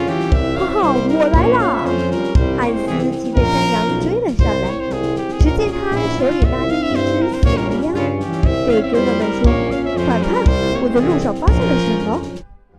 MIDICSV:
0, 0, Header, 1, 7, 480
1, 0, Start_track
1, 0, Tempo, 507185
1, 293, Time_signature, 2, 2, 24, 8
1, 11769, End_track
2, 0, Start_track
2, 0, Title_t, "Cornet"
2, 0, Program_c, 0, 56
2, 79, Note_on_c, 0, 67, 93
2, 313, Note_on_c, 0, 76, 97
2, 327, Note_off_c, 0, 67, 0
2, 538, Note_on_c, 0, 77, 86
2, 552, Note_off_c, 0, 76, 0
2, 653, Note_on_c, 0, 76, 91
2, 667, Note_off_c, 0, 77, 0
2, 787, Note_on_c, 0, 72, 109
2, 801, Note_off_c, 0, 76, 0
2, 1022, Note_off_c, 0, 72, 0
2, 1031, Note_on_c, 0, 70, 85
2, 1248, Note_off_c, 0, 70, 0
2, 1291, Note_on_c, 0, 73, 90
2, 1505, Note_on_c, 0, 77, 80
2, 1519, Note_off_c, 0, 73, 0
2, 1651, Note_on_c, 0, 76, 88
2, 1665, Note_off_c, 0, 77, 0
2, 1764, Note_on_c, 0, 72, 101
2, 1778, Note_off_c, 0, 76, 0
2, 1993, Note_off_c, 0, 72, 0
2, 2008, Note_on_c, 0, 70, 85
2, 2219, Note_off_c, 0, 70, 0
2, 2231, Note_on_c, 0, 72, 91
2, 2451, Note_off_c, 0, 72, 0
2, 2474, Note_on_c, 0, 73, 80
2, 2589, Note_on_c, 0, 72, 90
2, 2603, Note_off_c, 0, 73, 0
2, 2706, Note_off_c, 0, 72, 0
2, 2723, Note_on_c, 0, 68, 90
2, 2827, Note_off_c, 0, 68, 0
2, 3176, Note_on_c, 0, 70, 125
2, 3863, Note_off_c, 0, 70, 0
2, 4165, Note_on_c, 0, 72, 110
2, 4443, Note_on_c, 0, 73, 90
2, 4457, Note_off_c, 0, 72, 0
2, 4547, Note_on_c, 0, 72, 91
2, 4561, Note_off_c, 0, 73, 0
2, 4664, Note_on_c, 0, 68, 96
2, 4679, Note_off_c, 0, 72, 0
2, 4885, Note_off_c, 0, 68, 0
2, 4904, Note_on_c, 0, 67, 83
2, 5041, Note_on_c, 0, 68, 78
2, 5055, Note_off_c, 0, 67, 0
2, 5133, Note_off_c, 0, 68, 0
2, 5163, Note_on_c, 0, 70, 100
2, 5248, Note_off_c, 0, 70, 0
2, 5290, Note_on_c, 0, 68, 87
2, 5371, Note_off_c, 0, 68, 0
2, 5412, Note_on_c, 0, 68, 88
2, 5604, Note_off_c, 0, 68, 0
2, 5631, Note_on_c, 0, 64, 108
2, 5874, Note_on_c, 0, 65, 90
2, 5888, Note_off_c, 0, 64, 0
2, 6104, Note_on_c, 0, 76, 99
2, 6118, Note_off_c, 0, 65, 0
2, 6345, Note_on_c, 0, 77, 104
2, 6359, Note_off_c, 0, 76, 0
2, 6460, Note_on_c, 0, 76, 108
2, 6475, Note_off_c, 0, 77, 0
2, 6585, Note_on_c, 0, 72, 104
2, 6599, Note_off_c, 0, 76, 0
2, 6834, Note_on_c, 0, 70, 89
2, 6848, Note_off_c, 0, 72, 0
2, 6944, Note_on_c, 0, 72, 78
2, 6958, Note_off_c, 0, 70, 0
2, 7042, Note_off_c, 0, 72, 0
2, 7051, Note_on_c, 0, 73, 124
2, 7167, Note_on_c, 0, 70, 94
2, 7181, Note_off_c, 0, 73, 0
2, 7273, Note_off_c, 0, 70, 0
2, 7287, Note_on_c, 0, 70, 68
2, 7389, Note_off_c, 0, 70, 0
2, 7527, Note_on_c, 0, 65, 89
2, 7629, Note_off_c, 0, 65, 0
2, 7768, Note_on_c, 0, 67, 84
2, 8006, Note_on_c, 0, 76, 102
2, 8020, Note_off_c, 0, 67, 0
2, 8238, Note_on_c, 0, 77, 82
2, 8252, Note_off_c, 0, 76, 0
2, 8348, Note_off_c, 0, 77, 0
2, 8356, Note_on_c, 0, 76, 88
2, 8463, Note_on_c, 0, 72, 99
2, 8477, Note_off_c, 0, 76, 0
2, 8725, Note_on_c, 0, 70, 89
2, 8739, Note_off_c, 0, 72, 0
2, 8944, Note_off_c, 0, 70, 0
2, 8950, Note_on_c, 0, 73, 90
2, 9189, Note_on_c, 0, 77, 69
2, 9203, Note_off_c, 0, 73, 0
2, 9302, Note_off_c, 0, 77, 0
2, 9323, Note_on_c, 0, 76, 91
2, 9441, Note_on_c, 0, 72, 82
2, 9455, Note_off_c, 0, 76, 0
2, 9682, Note_on_c, 0, 70, 90
2, 9696, Note_off_c, 0, 72, 0
2, 9918, Note_on_c, 0, 72, 108
2, 9932, Note_off_c, 0, 70, 0
2, 10181, Note_on_c, 0, 73, 78
2, 10195, Note_off_c, 0, 72, 0
2, 10288, Note_on_c, 0, 72, 74
2, 10303, Note_off_c, 0, 73, 0
2, 10390, Note_off_c, 0, 72, 0
2, 10403, Note_on_c, 0, 68, 76
2, 10612, Note_off_c, 0, 68, 0
2, 10863, Note_on_c, 0, 70, 109
2, 11540, Note_off_c, 0, 70, 0
2, 11769, End_track
3, 0, Start_track
3, 0, Title_t, "Euphonium"
3, 0, Program_c, 1, 58
3, 0, Note_on_c, 1, 65, 72
3, 290, Note_on_c, 1, 64, 61
3, 304, Note_off_c, 1, 65, 0
3, 1249, Note_on_c, 1, 65, 77
3, 1263, Note_off_c, 1, 64, 0
3, 2215, Note_off_c, 1, 65, 0
3, 2220, Note_on_c, 1, 64, 65
3, 3185, Note_on_c, 1, 65, 66
3, 3199, Note_off_c, 1, 64, 0
3, 3954, Note_off_c, 1, 65, 0
3, 4145, Note_on_c, 1, 64, 57
3, 5115, Note_on_c, 1, 65, 59
3, 5129, Note_off_c, 1, 64, 0
3, 6063, Note_on_c, 1, 64, 79
3, 6077, Note_off_c, 1, 65, 0
3, 7015, Note_on_c, 1, 65, 70
3, 7029, Note_off_c, 1, 64, 0
3, 7784, Note_off_c, 1, 65, 0
3, 7963, Note_on_c, 1, 64, 66
3, 8931, Note_on_c, 1, 65, 61
3, 8946, Note_off_c, 1, 64, 0
3, 9886, Note_off_c, 1, 65, 0
3, 9891, Note_on_c, 1, 64, 60
3, 10871, Note_on_c, 1, 65, 66
3, 10886, Note_off_c, 1, 64, 0
3, 11631, Note_off_c, 1, 65, 0
3, 11769, End_track
4, 0, Start_track
4, 0, Title_t, "Trombone"
4, 0, Program_c, 2, 57
4, 0, Note_on_c, 2, 61, 68
4, 318, Note_on_c, 2, 60, 57
4, 332, Note_off_c, 2, 61, 0
4, 1282, Note_on_c, 2, 61, 77
4, 1296, Note_off_c, 2, 60, 0
4, 2243, Note_on_c, 2, 60, 68
4, 2257, Note_off_c, 2, 61, 0
4, 3209, Note_on_c, 2, 61, 64
4, 3223, Note_off_c, 2, 60, 0
4, 3966, Note_off_c, 2, 61, 0
4, 4160, Note_on_c, 2, 60, 59
4, 5123, Note_on_c, 2, 61, 61
4, 5137, Note_off_c, 2, 60, 0
4, 6072, Note_off_c, 2, 61, 0
4, 6086, Note_on_c, 2, 60, 61
4, 7039, Note_on_c, 2, 61, 65
4, 7053, Note_off_c, 2, 60, 0
4, 8000, Note_on_c, 2, 60, 62
4, 8014, Note_off_c, 2, 61, 0
4, 8952, Note_on_c, 2, 61, 60
4, 8966, Note_off_c, 2, 60, 0
4, 9911, Note_on_c, 2, 60, 72
4, 9926, Note_off_c, 2, 61, 0
4, 10881, Note_on_c, 2, 61, 68
4, 10895, Note_off_c, 2, 60, 0
4, 11636, Note_off_c, 2, 61, 0
4, 11769, End_track
5, 0, Start_track
5, 0, Title_t, "Alto saxophone"
5, 0, Program_c, 3, 65
5, 67, Note_on_c, 3, 52, 66
5, 288, Note_on_c, 3, 60, 84
5, 302, Note_off_c, 3, 52, 0
5, 533, Note_on_c, 3, 61, 72
5, 547, Note_off_c, 3, 60, 0
5, 661, Note_on_c, 3, 60, 77
5, 675, Note_off_c, 3, 61, 0
5, 796, Note_on_c, 3, 55, 94
5, 810, Note_off_c, 3, 60, 0
5, 1027, Note_off_c, 3, 55, 0
5, 1045, Note_on_c, 3, 55, 65
5, 1256, Note_off_c, 3, 55, 0
5, 1286, Note_on_c, 3, 58, 83
5, 1529, Note_on_c, 3, 61, 70
5, 1543, Note_off_c, 3, 58, 0
5, 1668, Note_on_c, 3, 60, 73
5, 1682, Note_off_c, 3, 61, 0
5, 1783, Note_on_c, 3, 53, 93
5, 1798, Note_off_c, 3, 60, 0
5, 2002, Note_off_c, 3, 53, 0
5, 2032, Note_on_c, 3, 55, 65
5, 2232, Note_off_c, 3, 55, 0
5, 2253, Note_on_c, 3, 55, 81
5, 2462, Note_off_c, 3, 55, 0
5, 2504, Note_on_c, 3, 58, 73
5, 2618, Note_on_c, 3, 56, 60
5, 2632, Note_off_c, 3, 58, 0
5, 2720, Note_off_c, 3, 56, 0
5, 2743, Note_on_c, 3, 52, 79
5, 2843, Note_off_c, 3, 52, 0
5, 3202, Note_on_c, 3, 53, 85
5, 3876, Note_off_c, 3, 53, 0
5, 7049, Note_on_c, 3, 58, 91
5, 7172, Note_on_c, 3, 55, 68
5, 7186, Note_off_c, 3, 58, 0
5, 7276, Note_off_c, 3, 55, 0
5, 7309, Note_on_c, 3, 55, 65
5, 7406, Note_off_c, 3, 55, 0
5, 7547, Note_on_c, 3, 49, 84
5, 7644, Note_off_c, 3, 49, 0
5, 7793, Note_on_c, 3, 52, 77
5, 8025, Note_on_c, 3, 60, 98
5, 8040, Note_off_c, 3, 52, 0
5, 8256, Note_on_c, 3, 61, 77
5, 8270, Note_off_c, 3, 60, 0
5, 8357, Note_off_c, 3, 61, 0
5, 8366, Note_on_c, 3, 60, 73
5, 8474, Note_on_c, 3, 55, 84
5, 8488, Note_off_c, 3, 60, 0
5, 8707, Note_off_c, 3, 55, 0
5, 8707, Note_on_c, 3, 55, 73
5, 8940, Note_off_c, 3, 55, 0
5, 8950, Note_on_c, 3, 58, 85
5, 9201, Note_on_c, 3, 61, 64
5, 9215, Note_off_c, 3, 58, 0
5, 9308, Note_off_c, 3, 61, 0
5, 9334, Note_on_c, 3, 60, 70
5, 9449, Note_on_c, 3, 53, 85
5, 9463, Note_off_c, 3, 60, 0
5, 9672, Note_on_c, 3, 55, 72
5, 9686, Note_off_c, 3, 53, 0
5, 9912, Note_off_c, 3, 55, 0
5, 9912, Note_on_c, 3, 55, 84
5, 10152, Note_on_c, 3, 58, 70
5, 10166, Note_off_c, 3, 55, 0
5, 10264, Note_on_c, 3, 56, 56
5, 10278, Note_off_c, 3, 58, 0
5, 10378, Note_off_c, 3, 56, 0
5, 10408, Note_on_c, 3, 52, 79
5, 10614, Note_off_c, 3, 52, 0
5, 10858, Note_on_c, 3, 53, 91
5, 11538, Note_off_c, 3, 53, 0
5, 11769, End_track
6, 0, Start_track
6, 0, Title_t, "Tuba"
6, 0, Program_c, 4, 58
6, 292, Note_on_c, 4, 36, 101
6, 558, Note_off_c, 4, 36, 0
6, 781, Note_on_c, 4, 36, 90
6, 1045, Note_off_c, 4, 36, 0
6, 1259, Note_on_c, 4, 34, 110
6, 1524, Note_off_c, 4, 34, 0
6, 1740, Note_on_c, 4, 41, 99
6, 2005, Note_off_c, 4, 41, 0
6, 2225, Note_on_c, 4, 36, 96
6, 2488, Note_off_c, 4, 36, 0
6, 2692, Note_on_c, 4, 36, 75
6, 2960, Note_off_c, 4, 36, 0
6, 3170, Note_on_c, 4, 34, 98
6, 3439, Note_off_c, 4, 34, 0
6, 3656, Note_on_c, 4, 35, 78
6, 3923, Note_off_c, 4, 35, 0
6, 4155, Note_on_c, 4, 36, 96
6, 4417, Note_off_c, 4, 36, 0
6, 4613, Note_on_c, 4, 36, 89
6, 4880, Note_off_c, 4, 36, 0
6, 5099, Note_on_c, 4, 34, 98
6, 5364, Note_off_c, 4, 34, 0
6, 5591, Note_on_c, 4, 34, 94
6, 5853, Note_off_c, 4, 34, 0
6, 6062, Note_on_c, 4, 36, 93
6, 6326, Note_off_c, 4, 36, 0
6, 6533, Note_on_c, 4, 43, 88
6, 6799, Note_off_c, 4, 43, 0
6, 7023, Note_on_c, 4, 34, 94
6, 7286, Note_off_c, 4, 34, 0
6, 7498, Note_on_c, 4, 43, 95
6, 7762, Note_off_c, 4, 43, 0
6, 7977, Note_on_c, 4, 36, 91
6, 8240, Note_off_c, 4, 36, 0
6, 8453, Note_on_c, 4, 41, 75
6, 8717, Note_off_c, 4, 41, 0
6, 8923, Note_on_c, 4, 34, 93
6, 9189, Note_off_c, 4, 34, 0
6, 9408, Note_on_c, 4, 41, 91
6, 9672, Note_off_c, 4, 41, 0
6, 9889, Note_on_c, 4, 36, 115
6, 10153, Note_off_c, 4, 36, 0
6, 10371, Note_on_c, 4, 36, 98
6, 10635, Note_off_c, 4, 36, 0
6, 10862, Note_on_c, 4, 34, 106
6, 11123, Note_off_c, 4, 34, 0
6, 11330, Note_on_c, 4, 41, 76
6, 11595, Note_off_c, 4, 41, 0
6, 11769, End_track
7, 0, Start_track
7, 0, Title_t, "Drums"
7, 61, Note_on_c, 9, 38, 29
7, 155, Note_off_c, 9, 38, 0
7, 188, Note_on_c, 9, 38, 26
7, 283, Note_off_c, 9, 38, 0
7, 301, Note_on_c, 9, 36, 100
7, 396, Note_off_c, 9, 36, 0
7, 544, Note_on_c, 9, 38, 21
7, 639, Note_off_c, 9, 38, 0
7, 779, Note_on_c, 9, 38, 26
7, 874, Note_off_c, 9, 38, 0
7, 898, Note_on_c, 9, 38, 21
7, 993, Note_off_c, 9, 38, 0
7, 1024, Note_on_c, 9, 38, 28
7, 1119, Note_off_c, 9, 38, 0
7, 1144, Note_on_c, 9, 38, 21
7, 1238, Note_off_c, 9, 38, 0
7, 1264, Note_on_c, 9, 36, 84
7, 1359, Note_off_c, 9, 36, 0
7, 1502, Note_on_c, 9, 38, 22
7, 1596, Note_off_c, 9, 38, 0
7, 1751, Note_on_c, 9, 38, 21
7, 1846, Note_off_c, 9, 38, 0
7, 1870, Note_on_c, 9, 38, 25
7, 1965, Note_off_c, 9, 38, 0
7, 1998, Note_on_c, 9, 38, 27
7, 2093, Note_off_c, 9, 38, 0
7, 2115, Note_on_c, 9, 38, 23
7, 2210, Note_off_c, 9, 38, 0
7, 2225, Note_on_c, 9, 36, 107
7, 2320, Note_off_c, 9, 36, 0
7, 2465, Note_on_c, 9, 38, 24
7, 2560, Note_off_c, 9, 38, 0
7, 2712, Note_on_c, 9, 38, 21
7, 2807, Note_off_c, 9, 38, 0
7, 2826, Note_on_c, 9, 38, 23
7, 2921, Note_off_c, 9, 38, 0
7, 2947, Note_on_c, 9, 38, 25
7, 3042, Note_off_c, 9, 38, 0
7, 3063, Note_on_c, 9, 38, 24
7, 3158, Note_off_c, 9, 38, 0
7, 3188, Note_on_c, 9, 36, 78
7, 3282, Note_off_c, 9, 36, 0
7, 3317, Note_on_c, 9, 38, 23
7, 3411, Note_off_c, 9, 38, 0
7, 3427, Note_on_c, 9, 38, 22
7, 3522, Note_off_c, 9, 38, 0
7, 3552, Note_on_c, 9, 38, 23
7, 3646, Note_off_c, 9, 38, 0
7, 3672, Note_on_c, 9, 38, 26
7, 3767, Note_off_c, 9, 38, 0
7, 3794, Note_on_c, 9, 38, 26
7, 3889, Note_off_c, 9, 38, 0
7, 4045, Note_on_c, 9, 38, 29
7, 4140, Note_off_c, 9, 38, 0
7, 4154, Note_on_c, 9, 36, 90
7, 4248, Note_off_c, 9, 36, 0
7, 4397, Note_on_c, 9, 38, 24
7, 4491, Note_off_c, 9, 38, 0
7, 4634, Note_on_c, 9, 38, 26
7, 4729, Note_off_c, 9, 38, 0
7, 4757, Note_on_c, 9, 38, 28
7, 4851, Note_off_c, 9, 38, 0
7, 4879, Note_on_c, 9, 38, 26
7, 4973, Note_off_c, 9, 38, 0
7, 5003, Note_on_c, 9, 38, 23
7, 5097, Note_off_c, 9, 38, 0
7, 5116, Note_on_c, 9, 36, 107
7, 5211, Note_off_c, 9, 36, 0
7, 5360, Note_on_c, 9, 38, 23
7, 5455, Note_off_c, 9, 38, 0
7, 5597, Note_on_c, 9, 38, 27
7, 5692, Note_off_c, 9, 38, 0
7, 5714, Note_on_c, 9, 38, 24
7, 5808, Note_off_c, 9, 38, 0
7, 5841, Note_on_c, 9, 38, 28
7, 5935, Note_off_c, 9, 38, 0
7, 5963, Note_on_c, 9, 38, 24
7, 6057, Note_off_c, 9, 38, 0
7, 6074, Note_on_c, 9, 36, 91
7, 6169, Note_off_c, 9, 36, 0
7, 6322, Note_on_c, 9, 38, 23
7, 6417, Note_off_c, 9, 38, 0
7, 6567, Note_on_c, 9, 38, 28
7, 6661, Note_off_c, 9, 38, 0
7, 6686, Note_on_c, 9, 38, 29
7, 6781, Note_off_c, 9, 38, 0
7, 6925, Note_on_c, 9, 38, 28
7, 7019, Note_off_c, 9, 38, 0
7, 7030, Note_on_c, 9, 36, 103
7, 7125, Note_off_c, 9, 36, 0
7, 7160, Note_on_c, 9, 38, 28
7, 7255, Note_off_c, 9, 38, 0
7, 7290, Note_on_c, 9, 38, 28
7, 7385, Note_off_c, 9, 38, 0
7, 7393, Note_on_c, 9, 38, 23
7, 7488, Note_off_c, 9, 38, 0
7, 7525, Note_on_c, 9, 38, 29
7, 7619, Note_off_c, 9, 38, 0
7, 7761, Note_on_c, 9, 38, 30
7, 7856, Note_off_c, 9, 38, 0
7, 7876, Note_on_c, 9, 38, 24
7, 7970, Note_off_c, 9, 38, 0
7, 7980, Note_on_c, 9, 36, 86
7, 8075, Note_off_c, 9, 36, 0
7, 8223, Note_on_c, 9, 38, 21
7, 8317, Note_off_c, 9, 38, 0
7, 8458, Note_on_c, 9, 38, 29
7, 8552, Note_off_c, 9, 38, 0
7, 8573, Note_on_c, 9, 38, 24
7, 8668, Note_off_c, 9, 38, 0
7, 8697, Note_on_c, 9, 38, 31
7, 8792, Note_off_c, 9, 38, 0
7, 8823, Note_on_c, 9, 38, 25
7, 8917, Note_off_c, 9, 38, 0
7, 8938, Note_on_c, 9, 36, 91
7, 9032, Note_off_c, 9, 36, 0
7, 9187, Note_on_c, 9, 38, 27
7, 9282, Note_off_c, 9, 38, 0
7, 9432, Note_on_c, 9, 38, 28
7, 9527, Note_off_c, 9, 38, 0
7, 9553, Note_on_c, 9, 38, 24
7, 9647, Note_off_c, 9, 38, 0
7, 9671, Note_on_c, 9, 38, 30
7, 9766, Note_off_c, 9, 38, 0
7, 9784, Note_on_c, 9, 38, 27
7, 9879, Note_off_c, 9, 38, 0
7, 9898, Note_on_c, 9, 36, 106
7, 9993, Note_off_c, 9, 36, 0
7, 10374, Note_on_c, 9, 38, 31
7, 10469, Note_off_c, 9, 38, 0
7, 10496, Note_on_c, 9, 38, 30
7, 10591, Note_off_c, 9, 38, 0
7, 10601, Note_on_c, 9, 38, 36
7, 10696, Note_off_c, 9, 38, 0
7, 10739, Note_on_c, 9, 38, 28
7, 10834, Note_off_c, 9, 38, 0
7, 10861, Note_on_c, 9, 36, 115
7, 10955, Note_off_c, 9, 36, 0
7, 10981, Note_on_c, 9, 38, 25
7, 11075, Note_off_c, 9, 38, 0
7, 11212, Note_on_c, 9, 38, 27
7, 11306, Note_off_c, 9, 38, 0
7, 11342, Note_on_c, 9, 38, 23
7, 11436, Note_off_c, 9, 38, 0
7, 11469, Note_on_c, 9, 38, 23
7, 11564, Note_off_c, 9, 38, 0
7, 11568, Note_on_c, 9, 38, 30
7, 11663, Note_off_c, 9, 38, 0
7, 11688, Note_on_c, 9, 38, 25
7, 11769, Note_off_c, 9, 38, 0
7, 11769, End_track
0, 0, End_of_file